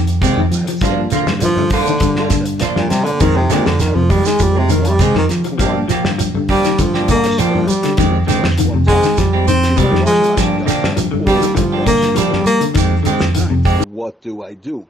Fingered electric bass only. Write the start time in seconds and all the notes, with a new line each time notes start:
Already playing: F2
0.37 F2
0.51 F3
0.82 G2
1.26 G2
1.56 G2
2.01 G2
2.76 G2
2.91 G3
3.21 F2
3.67 F2
3.96 F2
4.40 F2
5.15 F2
5.30 F3
5.59 G2
6.04 G2
6.34 G2
6.79 G2
7.55 G2
7.69 G3
7.98 F2
8.44 F2
8.74 F2
9.19 F2
9.92 F2
10.07 F3
10.38 G2
10.84 G2
11.14 G2
11.57 G2
12.33 G2
12.46 G3
12.76 F2
13.21 F2
13.51 F2